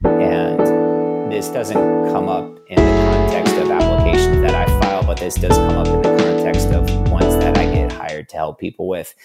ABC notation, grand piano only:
X:1
M:4/4
L:1/16
Q:"Swing 16ths" 1/4=88
K:F#m
V:1 name="Grand piano"
[E,B,DA]3 [E,B,DA]6 z [E,B,DA]4 z2 | [F,A,EG]12- [F,A,EG]3 z | [E,B,DA]3 [E,B,DA]6 z [E,B,DA]4 z2 |]